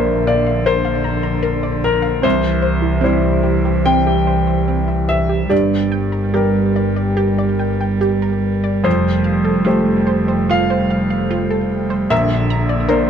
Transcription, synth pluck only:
0.27 F5
0.47 F5
0.66 A#4
0.85 F5
1.04 A#5
1.23 A#5
1.43 A#4
1.63 D5
2.02 F5
2.22 C4
2.62 C5
2.82 E4
3.01 C4
3.43 G4
3.65 G4
3.86 C4
4.07 G4
4.27 C5
4.47 C5
4.68 C4
4.88 E4
5.29 G4
5.50 G4
5.92 G5
6.12 A#4
6.34 G4
6.76 D5
6.96 D5
7.17 G4
7.38 D5
7.59 G5
7.81 G5
8.01 G4
8.22 A#4
8.64 D5
8.84 F4
9.24 F5
9.44 A4
9.65 F4
10.07 C5
10.28 C5
10.49 F4
10.70 C5
10.90 F5
11.10 F5
11.31 F4
11.51 A4
11.90 C5
12.11 A#4
12.50 A#5
12.69 D5
12.88 A#4

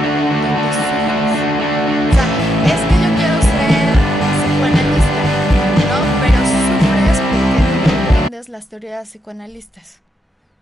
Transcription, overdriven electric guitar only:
0.03 D3 A3 D4 F#4
0.30 A3 D4 F#4
0.56 D3 A3 D4 F#4
0.80 D3 A3 D4 F#4
1.08 D3 A3 D4 F#4
1.32 A3 D4 F#4
1.59 D3 A3 D4 F#4
1.86 A3 D4 F#4
2.11 A2 E3 A3 C#4 E4
2.38 A3 C#4 E4
2.63 E3 A3 C#4 E4
2.89 A2 E3 A3 C#4 E4
3.15 E3 A3 C#4 E4
3.41 A3 C#4 E4
3.67 A2 E3 A3 C#4 E4
3.94 G2 D3 G3 B3 D4
4.20 G2 D3 G3 B3 D4
4.46 G3 B3 D4
4.71 D3 G3 B3 D4
4.97 G2 D3 G3 B3 D4
5.24 D3 G3 B3 D4
5.49 G3 B3 D4
5.74 G2 D3 G3 B3 D4
6.01 G3 B3 D4
6.27 C3 G3 C4 E4
6.53 G3 C4 E4
6.79 C3 G3 C4 E4
7.06 C3 G3 C4 E4
7.32 C3 G3 C4 E4
7.57 G3 C4 E4
7.83 C3 G3 C4 E4
8.09 D3 F#3 A3 D4

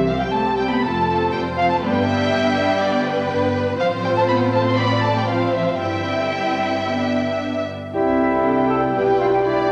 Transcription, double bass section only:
Already playing: C2
0.33 C2
0.84 F1
1.33 F1
1.83 G1
2.32 G1
2.81 G1
3.30 G1
3.79 A1
5.81 G1
7.94 C2
8.95 B1

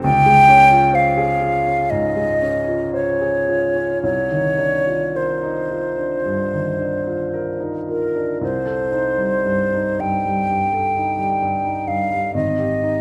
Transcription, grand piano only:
0.04 C#2
0.26 G#3
0.48 C#4
0.71 F4
0.93 C5
1.17 G#4
1.42 F4
1.67 C#4
1.91 G#2
2.16 G#3
2.42 C#4
2.68 F4
2.94 C5
3.21 G#4
3.49 F4
3.76 C#4
4.03 C2
4.31 D#3
4.59 D4
4.87 F4
5.15 A#4
5.43 D#4
5.71 F4
5.98 D4
6.26 G2
6.54 D#3
6.80 D4
7.07 F4
7.34 A#4
7.60 D#4
7.88 F4
8.16 D4
8.41 C2
8.65 A4
8.91 D#4
9.18 G3
9.45 G2
9.73 D#4
9.99 G2
10.26 G3
10.50 G2
10.73 A4
10.96 D#4
11.19 G3
11.42 G2
11.65 D#4
11.88 G2
12.11 G3
12.34 G#1
12.59 G4
12.83 D#4

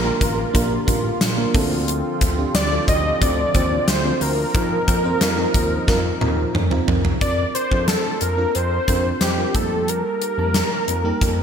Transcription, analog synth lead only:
Already playing: A#4
2.55 D5
2.88 D#5
3.22 D5
3.89 C5
4.22 A#4
7.21 D5
7.55 C5
7.88 A4
8.21 A#4
8.55 C5
9.22 G4
9.56 A4
9.89 A#4

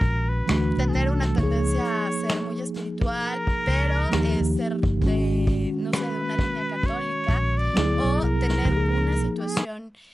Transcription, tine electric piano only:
Already playing: D#3 G#3 C#4 F#4
0.46 E3 A3 D4
0.50 F#4
1.35 F3 A#3
1.40 D#4 G#4
4.09 F3 A#3 D#4
4.13 G4
4.98 D#3 G#3
5.04 C#4 F#4
7.74 F#3 B3 E4 G#4
8.62 F3 A#3
8.68 D#4 G4
8.77 G#4

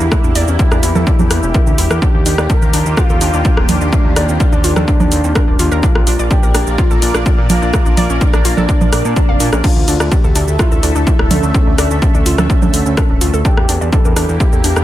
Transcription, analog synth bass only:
0.00 E2
0.24 E2
0.35 E2
0.48 E2
0.72 E2
0.83 E2
0.95 E2
1.19 E2
1.31 E2
1.43 E1
1.67 D2
1.78 E1
1.91 E2
2.14 D#2
2.26 D#2
2.38 D#2
2.62 D#2
2.74 D#2
2.86 D#2
3.10 D#2
3.21 D#2
3.33 D#2
3.57 D#1
3.69 D#2
3.81 D#2
4.05 D#2
4.16 D#2
4.29 D#2
4.52 D#2
4.64 D#2
4.76 D#2
5.00 D#2
5.12 D#2
5.24 D#2
5.48 D#1
5.59 D#2
5.72 D#2
5.95 A#1
6.07 A#1
6.19 A#1
6.43 A#1
6.55 A#1
6.67 A#1
6.91 A#1
7.02 A#1
7.14 A#1
7.38 A#2
7.50 A#1
7.62 A#1
7.86 A#1
7.97 A#1
8.10 A#1
8.34 A#1
8.45 A#1
8.57 A#1
8.81 A#1
8.93 A#1
9.05 A#2
9.29 F1
9.40 A#2
9.52 A#1
9.76 D2
9.88 D2
10.00 D2
10.24 D2
10.35 D2
10.48 D2
10.72 D2
10.83 D2
10.95 D2
11.19 D1
11.31 D2
11.43 D2
11.67 D2
11.78 D2
11.91 D2
12.14 D2
12.26 D2
12.38 D2
12.62 D2
12.73 D2
12.86 D2
13.10 D1
13.21 D2
13.34 D2
13.57 E2
13.69 E2
13.81 E2
14.05 E2
14.16 E2
14.29 E2
14.53 E2
14.64 E2
14.76 E2

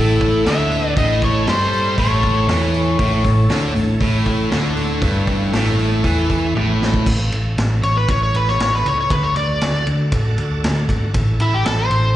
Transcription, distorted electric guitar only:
Already playing: A2
0.46 D3
0.96 A2
1.46 G3
1.98 A2
2.48 E3
2.99 A2
3.25 A2
3.50 D3
3.75 A2
4.01 A2
4.51 D3
5.02 G2
5.53 A2
6.05 E3
6.55 A2

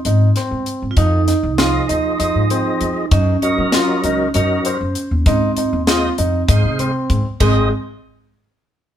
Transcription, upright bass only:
0.05 G#2
0.51 G#2
0.82 G#2
0.97 F2
1.43 C2
1.90 D#2
2.20 F2
2.35 G#2
2.81 F2
3.11 F#2
3.58 F#3
4.04 C#2
4.35 F#2
4.81 F#2
5.11 D#2
5.26 G#2
5.73 D#2
6.19 F2
6.48 G#2
6.65 C3
7.10 G#2
7.41 G#1

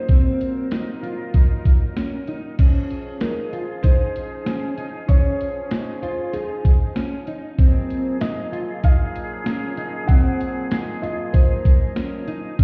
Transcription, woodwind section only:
Already playing: A#2 F#3 A#3 F4
0.10 A#4
2.58 F3 C#4 G#4
7.58 A#2 F3 F#3 A#3 G#4
10.09 A#4
12.59 F3 C#4 G#4

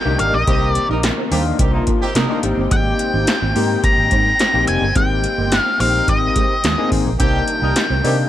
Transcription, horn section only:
0.47 D#3 C4 G4
0.89 G3 D#4 A#4
1.31 D#3 C4 G4
1.59 D#3 C4 G4
1.73 C3 A#3 D#4
2.01 D#3 C4 G4
2.15 G3 D#4 A#4
7.19 D#3 C4 G4
7.62 G3 D#4 A#4
8.04 D#3 C4 G4

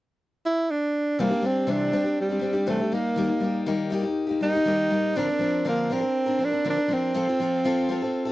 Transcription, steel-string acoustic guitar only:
1.19 C3 E3 G3 C4 D4 G4
1.29 G3 C4 D4 G4
1.41 G3 C4 D4 G4
1.67 C3 E3 G3 C4 D4 G4
1.92 G3 C4 D4 G4
2.04 G3 C4 D4 G4
2.29 G3 C4 D4 G4
2.39 G3 C4 D4 G4
2.53 G3 C4 D4 G4
2.66 C3 E3 G3 C4 D4 G4
2.81 G3 C4 D4 G4
2.92 G3 A#3 D#4 G4
3.16 D#3 G3 A#3 D#4 G4
3.27 A#3 D#4 G4
3.40 G3 A#3 D#4 G4
3.66 D#3 G3 A#3 D#4 G4
3.90 G3 A#3 D#4 G4
4.03 A#3 D#4 G4
4.27 A#3 D#4 G4
4.41 G3 A#3 D#4 G4
4.53 A#3 D#4 G4
4.65 D#3 G3 A#3 D#4 G4
4.90 G3 A#3 D#4 G4
5.16 D3 F3 C4 D4 A#4
5.27 C4 D4 A#4
5.39 F3 C4 D4 A#4
5.65 D3 F3 C4 D4 A#4
5.90 F3 C4 D4 A#4
6.01 C4 D4 A#4
6.26 C4 D4 A#4
6.39 F3 C4 D4 A#4
6.50 C4 D4 A#4
6.64 D3 F3 C4 D4 A#4
6.77 C4 D4 A#4
6.88 F3 C4 D4 A#4
7.14 F3 C4 F4 A4
7.27 C4 F4 A4
7.40 F3 C4 F4 A4
7.64 F3 C4 F4 A4
7.89 F3 C4 F4 A4
8.02 C4 F4 A4
8.25 F4 A4

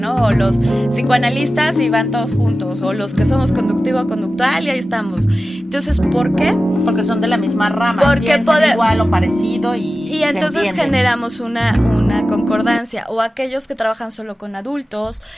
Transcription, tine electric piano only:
Already playing: F3 A#3 C4 C#4 G#4
0.28 C#3 G#3 A#3
0.34 C4 F4
0.63 C#3 G#3 A#3
0.69 G#4 C5
3.13 F#3 G#3
3.17 B3 D4
3.21 E4
3.49 F#3 G#3 B3
3.55 D4 E4
5.99 F#3 A#3
6.03 C#4 D#4 F4
6.34 F#3 A#3 C#4
6.40 D#4 G#4
8.84 G3 A3
8.89 C4 D#4 F4
9.21 G3 A3 C4
9.26 D#4 F4
11.70 G3 A#3
11.75 C4 D4 F4
12.06 G3 A#3
12.10 C4 D4 E4

